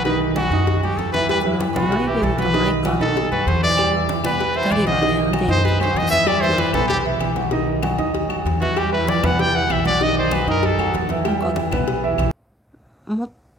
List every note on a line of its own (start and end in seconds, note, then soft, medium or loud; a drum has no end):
0.00 0.46 B1 medium
0.05 0.31 D#3 medium
0.05 0.31 D#4 medium
0.05 0.19 B4 medium
0.05 0.31 D#5 medium
0.05 cowbell loud
0.05 high conga soft
0.20 high conga soft
0.36 0.49 F#3 medium
0.36 0.80 F#4 medium
0.36 0.50 F#4 medium
0.36 0.50 F#5 medium
0.36 cowbell medium
0.36 high conga loud
0.36 low agogo loud
0.50 0.94 F#2 medium
0.50 0.78 D#4 medium
0.50 0.78 D#5 medium
0.50 0.78 D#6 medium
0.50 cowbell medium
0.50 high conga soft
0.67 cowbell loud
0.67 high conga soft
0.67 low agogo medium
0.83 1.09 F#3 medium
0.83 1.09 F#4 medium
0.83 0.99 G4 medium
0.83 1.09 F#5 medium
0.83 high conga soft
0.83 low agogo loud
0.97 1.70 E2 medium
0.97 1.12 A4 medium
0.97 cowbell medium
0.97 high conga medium
0.97 low agogo medium
1.13 1.27 E3 medium
1.13 1.27 E4 medium
1.13 1.28 B4 loud
1.13 1.27 E5 medium
1.13 cowbell medium
1.13 high conga loud
1.29 1.43 G3 medium
1.29 1.43 G4 medium
1.29 1.39 B4 medium
1.29 1.43 G5 medium
1.29 cowbell loud
1.29 high conga soft
1.29 low agogo loud
1.44 1.70 E3 medium
1.44 1.71 E4 medium
1.44 1.71 E5 medium
1.44 high conga soft
1.60 cowbell medium
1.60 high conga loud
1.60 low agogo loud
1.75 2.19 B1 loud
1.75 2.01 B3 medium
1.75 2.08 F#4 medium
1.75 2.02 B4 medium
1.75 2.02 B5 medium
1.75 high conga medium
1.75 low conga medium
1.75 low agogo loud
1.92 cowbell loud
1.92 high conga soft
1.92 low agogo medium
2.07 2.33 E3 medium
2.07 2.33 E4 medium
2.07 2.25 G4 medium
2.07 2.33 E5 medium
2.07 high conga soft
2.22 2.95 B1 medium
2.22 2.40 A4 medium
2.22 cowbell medium
2.22 high conga medium
2.22 low timbale medium
2.22 low agogo loud
2.38 2.51 F#3 medium
2.38 2.51 F#4 medium
2.38 2.69 B4 loud
2.38 2.51 F#5 medium
2.38 cowbell medium
2.38 high conga medium
2.38 low agogo medium
2.53 2.79 D#3 medium
2.53 2.79 D#4 medium
2.53 2.79 D#5 medium
2.53 cowbell loud
2.53 high conga soft
2.69 high conga soft
2.85 2.98 F#3 medium
2.85 2.98 F#4 medium
2.85 2.98 F#5 medium
2.85 cowbell medium
2.85 high conga medium
2.85 low agogo loud
3.00 3.29 B2 medium
3.00 3.26 D#4 medium
3.00 3.30 A4 loud
3.00 3.26 D#5 medium
3.00 3.26 D#6 medium
3.00 cowbell medium
3.00 high conga soft
3.16 cowbell loud
3.16 high conga soft
3.16 low agogo medium
3.32 3.46 F#2 medium
3.32 3.58 F#3 medium
3.32 3.58 F#4 medium
3.32 3.49 B4 medium
3.32 3.58 F#5 medium
3.32 high conga soft
3.32 low agogo loud
3.47 4.19 E2 loud
3.47 3.63 C5 medium
3.47 cowbell medium
3.47 high conga medium
3.47 low agogo medium
3.62 3.75 E3 medium
3.62 3.75 E4 medium
3.62 3.92 D5 loud
3.62 3.76 E5 medium
3.62 cowbell medium
3.62 high conga medium
3.77 3.91 G3 medium
3.77 3.91 G4 medium
3.77 3.91 G5 medium
3.77 cowbell loud
3.77 low agogo loud
3.77 claves medium
3.94 4.19 E3 medium
3.94 4.20 E4 medium
3.94 4.20 E5 medium
3.94 high conga soft
4.09 cowbell medium
4.09 high conga loud
4.09 low agogo medium
4.24 4.68 E2 medium
4.24 4.50 B3 medium
4.24 4.58 B4 medium
4.24 4.51 B4 medium
4.24 4.51 B5 medium
4.24 high conga loud
4.24 low conga medium
4.24 low agogo loud
4.24 claves medium
4.41 cowbell loud
4.41 high conga soft
4.41 low agogo medium
4.55 4.81 E3 medium
4.55 4.81 E4 medium
4.55 4.73 C5 medium
4.55 4.81 E5 medium
4.55 high conga soft
4.70 5.43 B1 loud
4.70 4.86 D5 medium
4.70 cowbell medium
4.70 high conga medium
4.70 low agogo loud
4.70 claves medium
4.87 5.00 F#3 medium
4.87 5.00 F#4 medium
4.87 5.16 D#5 loud
4.87 5.00 F#5 medium
4.87 cowbell medium
4.87 high conga medium
4.87 low agogo medium
5.01 5.27 D#3 medium
5.01 5.28 D#4 medium
5.01 5.28 D#5 medium
5.01 cowbell loud
5.01 high conga soft
5.18 high conga soft
5.33 5.46 F#3 medium
5.33 5.46 F#4 medium
5.33 5.47 F#5 medium
5.33 cowbell medium
5.33 high conga loud
5.33 low agogo loud
5.33 claves medium
5.48 5.92 F#2 medium
5.48 5.74 D#4 medium
5.48 5.66 C5 loud
5.48 5.75 D#5 medium
5.48 5.75 D#6 medium
5.48 cowbell medium
5.48 high conga soft
5.65 5.80 B4 loud
5.65 cowbell loud
5.65 high conga soft
5.65 low agogo loud
5.80 6.06 F#3 medium
5.80 6.06 F#4 medium
5.80 5.99 C5 medium
5.80 6.06 F#5 medium
5.80 high conga soft
5.80 low agogo loud
5.80 claves medium
5.94 6.67 E2 loud
5.94 6.10 D#5 medium
5.94 cowbell medium
5.94 high conga medium
5.94 low agogo medium
6.10 6.24 E3 medium
6.10 6.24 E4 medium
6.10 6.29 E5 loud
6.10 6.24 E5 medium
6.10 cowbell medium
6.10 high conga medium
6.27 6.40 G3 medium
6.27 6.40 G4 medium
6.27 6.43 D5 loud
6.27 6.40 G5 medium
6.27 cowbell loud
6.27 high conga soft
6.27 low agogo loud
6.27 claves medium
6.41 6.68 E3 medium
6.41 6.68 E4 medium
6.41 6.61 C5 loud
6.41 6.68 E5 medium
6.41 high conga soft
6.58 6.73 B4 medium
6.58 cowbell medium
6.58 high conga loud
6.58 low agogo medium
6.73 7.17 B1 loud
6.73 6.99 B3 medium
6.73 6.88 A4 medium
6.73 6.99 B4 medium
6.73 6.99 B5 medium
6.73 high conga medium
6.73 low conga medium
6.73 low agogo loud
6.73 claves medium
6.88 6.98 G4 loud
6.88 cowbell loud
6.88 high conga soft
6.88 low conga medium
6.88 low agogo medium
7.05 7.30 E3 medium
7.05 7.31 E4 medium
7.05 7.31 E5 medium
7.05 high conga soft
7.19 7.92 B1 loud
7.19 cowbell medium
7.19 high conga medium
7.19 low agogo loud
7.19 claves medium
7.36 7.49 F#3 medium
7.36 7.49 F#4 medium
7.36 7.49 F#5 medium
7.36 cowbell medium
7.36 high conga medium
7.36 low agogo medium
7.51 7.77 D#3 medium
7.51 7.77 D#4 medium
7.51 7.78 D#5 medium
7.51 cowbell loud
7.51 high conga soft
7.68 high conga soft
7.82 7.95 F#3 medium
7.82 7.95 F#4 medium
7.82 7.96 F#5 medium
7.82 cowbell medium
7.82 high conga medium
7.82 low agogo loud
7.82 claves medium
7.98 8.27 D#2 loud
7.98 8.24 D#4 medium
7.98 8.24 D#5 medium
7.98 8.24 D#6 medium
7.98 cowbell medium
7.98 high conga soft
8.14 cowbell loud
8.14 high conga soft
8.14 low agogo medium
8.29 8.45 D#2 medium
8.29 8.54 F#3 medium
8.29 8.55 F#4 medium
8.29 8.55 F#5 medium
8.29 high conga soft
8.29 low agogo loud
8.29 claves medium
8.45 9.18 E2 loud
8.45 cowbell medium
8.45 high conga medium
8.45 low timbale medium
8.45 low agogo medium
8.61 8.73 E3 medium
8.61 8.74 E4 medium
8.61 8.79 F#4 medium
8.61 8.74 E5 medium
8.61 cowbell medium
8.61 high conga medium
8.76 8.89 G3 medium
8.76 8.89 G4 medium
8.76 8.92 G4 loud
8.76 8.90 G5 medium
8.76 cowbell loud
8.76 high conga soft
8.76 low agogo loud
8.76 claves medium
8.92 9.18 E3 medium
8.92 9.18 E4 medium
8.92 9.11 B4 medium
8.92 9.18 E5 medium
8.92 high conga soft
9.07 9.26 D5 medium
9.07 cowbell medium
9.07 high conga loud
9.07 low agogo loud
9.23 9.67 E2 loud
9.23 9.49 B3 medium
9.23 9.49 B4 medium
9.23 9.42 F#5 loud
9.23 9.49 B5 medium
9.23 high conga loud
9.23 low conga medium
9.23 low agogo loud
9.23 claves medium
9.39 9.57 G5 loud
9.39 cowbell loud
9.39 high conga soft
9.39 low conga medium
9.39 low agogo medium
9.55 9.80 E3 medium
9.55 9.80 E4 medium
9.55 9.80 E5 medium
9.55 9.74 F#5 loud
9.55 high conga soft
9.69 10.42 B1 loud
9.69 9.86 E5 medium
9.69 cowbell medium
9.69 high conga medium
9.69 low timbale medium
9.69 low agogo loud
9.69 claves medium
9.85 9.98 F#3 medium
9.85 9.98 F#4 medium
9.85 10.04 D5 loud
9.85 9.99 F#5 medium
9.85 cowbell medium
9.85 high conga medium
9.85 low agogo medium
10.01 10.26 D#3 medium
10.01 10.27 D#4 medium
10.01 10.27 D#5 medium
10.01 10.18 D#5 loud
10.01 cowbell loud
10.01 high conga soft
10.16 10.36 C5 medium
10.16 high conga soft
10.31 10.45 F#3 medium
10.31 10.45 F#4 medium
10.31 10.49 B4 medium
10.31 10.45 F#5 medium
10.31 cowbell medium
10.31 high conga loud
10.31 low agogo loud
10.31 claves medium
10.47 10.76 F#2 loud
10.47 10.73 D#4 medium
10.47 10.67 A#4 medium
10.47 10.73 D#5 medium
10.47 10.74 D#6 medium
10.47 cowbell medium
10.47 high conga soft
10.63 10.96 A4 medium
10.63 cowbell loud
10.63 high conga soft
10.63 low agogo medium
10.78 10.93 F#2 medium
10.78 11.04 F#3 medium
10.78 11.04 F#4 medium
10.78 11.05 F#5 medium
10.78 high conga soft
10.78 low agogo loud
10.78 claves medium
10.94 11.67 E2 loud
10.94 cowbell medium
10.94 high conga medium
10.94 low timbale medium
10.94 low agogo medium
11.09 11.23 E3 medium
11.09 11.23 E4 medium
11.09 11.23 E5 medium
11.09 cowbell medium
11.09 high conga medium
11.25 11.38 G3 medium
11.25 11.38 G4 medium
11.25 11.39 G5 medium
11.25 cowbell loud
11.25 low agogo loud
11.25 claves medium
11.41 11.67 E3 medium
11.41 11.67 E4 medium
11.41 11.67 E5 medium
11.41 high conga soft
11.56 cowbell medium
11.56 high conga loud
11.56 low agogo medium
11.71 12.15 B1 medium
11.71 11.98 B3 loud
11.71 11.98 B4 medium
11.71 11.98 B5 medium
11.71 high conga medium
11.71 low conga medium
11.71 low agogo loud
11.71 claves medium
11.87 cowbell loud
11.87 high conga soft
11.87 low agogo medium
12.03 12.29 E3 medium
12.03 12.29 E4 medium
12.03 12.29 E5 loud
12.03 high conga soft
12.18 12.31 B1 loud
12.18 cowbell medium
12.18 high conga medium
12.18 low agogo loud
12.18 claves medium